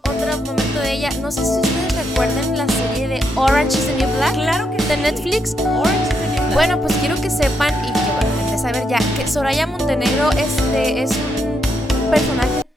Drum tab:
HH |xxxxx-x-x-x-x-o-|xxxxx-x-x-x-x-o-|x-x-x-x-x-x-x-o-|xxx-x-x-x-x-x-o-|
SD |----o-------o---|----o-------o---|----o-------o---|----o-------o---|
BD |o-------------o-|o-------o-o---o-|--------------o-|o-------o-o---o-|

HH |x-x-x-x-x-x-x-o-|x-x-x-x-x-x-x-o-|
SD |----o-------o---|----o-------o---|
BD |--------------o-|o-------o-o---o-|